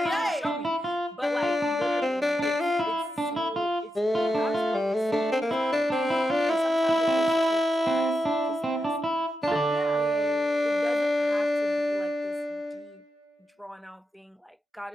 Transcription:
0.05 clean electric guitar E4
0.45 clean electric guitar D4
0.65 clean electric guitar E4
0.84 clean electric guitar F4
1.23 tenor saxophone D4
1.43 clean electric guitar F4
1.62 clean electric guitar D4
1.81 clean electric guitar F4
2.02 tenor saxophone C4
2.22 tenor saxophone D4
2.39 clean electric guitar D4, tenor saxophone D4
2.61 tenor saxophone F4
2.79 clean electric guitar E4
3.18 clean electric guitar D4
3.36 clean electric guitar E4
3.56 clean electric guitar F4
3.96 tenor saxophone A3
4.15 clean electric guitar F4
4.35 clean electric guitar D4
4.54 clean electric guitar F4
4.74 tenor saxophone G3
4.94 tenor saxophone A3
5.12 tenor saxophone A3, clean electric guitar D4
5.32 tenor saxophone C4
5.42 tenor saxophone A#3
5.51 tenor saxophone C4, clean electric guitar E4
5.72 tenor saxophone D4
5.90 tenor saxophone C4, clean electric guitar D4
6.10 clean electric guitar E4
6.30 tenor saxophone D4, clean electric guitar F4
6.50 tenor saxophone E4
6.89 clean electric guitar E4
7.08 clean electric guitar C4
7.28 clean electric guitar E4
7.87 clean electric guitar C4
8.25 clean electric guitar D4
8.64 clean electric guitar C4
8.84 clean electric guitar D4
9.04 clean electric guitar E4
9.43 clean electric guitar D4, tenor saxophone D4
9.47 clean electric guitar F4
9.52 clean electric guitar A4
9.56 clean electric guitar D5

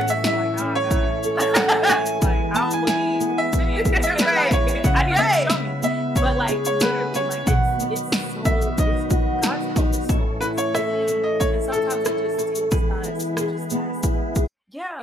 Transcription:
Already playing: steel-string acoustic guitar A2 C#4, tonewheel organ E3 A3 C#4 A4 C#5
0.08 upright piano E5, shaker
0.24 steel-string acoustic guitar E4, upright piano E5, snare, shaker
0.58 steel-string acoustic guitar C#4, shaker
0.75 upright piano C#5
0.91 steel-string acoustic guitar E4, kick, shaker
1.23 steel-string acoustic guitar A4, shaker
1.40 upright piano C#5, shaker
1.55 steel-string acoustic guitar C#4, upright piano F#5, snare, shaker
1.89 steel-string acoustic guitar E4, upright piano G#5, snare, shaker
2.06 shaker
2.20 steel-string acoustic guitar E3, tonewheel organ G#3 B3 G#4 B4, kick, shaker
2.54 steel-string acoustic guitar B3, upright piano A5, shaker
2.71 upright piano G#5, shaker
2.87 steel-string acoustic guitar E4, upright piano G#5, snare, shaker
3.20 steel-string acoustic guitar B3, shaker
3.38 upright piano E5
3.53 steel-string acoustic guitar E4, kick, shaker
3.85 steel-string acoustic guitar G#4, kick, shaker
4.03 upright piano E5, shaker
4.18 steel-string acoustic guitar B3, upright piano B4, snare, shaker
4.51 steel-string acoustic guitar E4, upright piano C#5, kick, snare, shaker
4.68 shaker
4.84 tonewheel organ C#3 E4, steel-string acoustic guitar C#3, upright piano F#5, kick, shaker
5.17 steel-string acoustic guitar B3, upright piano E5, shaker
5.33 shaker
5.50 steel-string acoustic guitar C#4, snare, shaker
5.83 steel-string acoustic guitar B3, upright piano E5, shaker
6.16 steel-string acoustic guitar C#4, upright piano C#5, kick, shaker
6.48 steel-string acoustic guitar G#4, shaker
6.65 upright piano C#5, shaker
6.80 steel-string acoustic guitar B3, upright piano B4, snare, shaker
7.14 steel-string acoustic guitar C#4, upright piano C#5, snare, shaker
7.31 shaker
7.46 steel-string acoustic guitar B2, tonewheel organ D#3 F#3 F#4, upright piano F#5, kick, shaker
7.80 steel-string acoustic guitar B3, shaker
7.96 shaker
8.12 snare, shaker
8.45 steel-string acoustic guitar B3, upright piano E5, kick, shaker
8.62 shaker
8.78 steel-string acoustic guitar D#4, upright piano D#5, kick, shaker
9.10 steel-string acoustic guitar F#4, kick, shaker
9.43 steel-string acoustic guitar B3, snare, shaker
9.76 steel-string acoustic guitar D#4, kick, snare, shaker
9.93 shaker
10.09 steel-string acoustic guitar A2, tonewheel organ E3 A3 C#4 A4 C#5, kick, shaker
10.41 steel-string acoustic guitar E4, upright piano B4, shaker
10.58 upright piano C#5, shaker
10.74 steel-string acoustic guitar A4, upright piano E5, cross-stick, shaker
11.08 steel-string acoustic guitar C#4, shaker
11.23 upright piano D#5
11.40 steel-string acoustic guitar E4, upright piano C#5, kick, shaker
11.72 upright piano A4, steel-string acoustic guitar A4, shaker
11.90 shaker
12.05 steel-string acoustic guitar E4, cross-stick, shaker
12.37 steel-string acoustic guitar A4, cross-stick, shaker
12.55 shaker
12.71 steel-string acoustic guitar E3, tonewheel organ E3 G#3 B3 G#4 B4, kick, shaker
13.04 steel-string acoustic guitar E4, shaker
13.20 shaker
13.37 steel-string acoustic guitar G#4, cross-stick, shaker
13.70 steel-string acoustic guitar B3, shaker
14.03 steel-string acoustic guitar E4, kick, shaker
14.36 steel-string acoustic guitar G#4, kick, shaker

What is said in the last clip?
just was like, nah, God. You know saying? like, I don't believe what you're saying. Right. like, I need Right. you to show me. But like literally, like it's it's so it's God's help is so present. Mm, And sometimes it just takes us just asking. yeah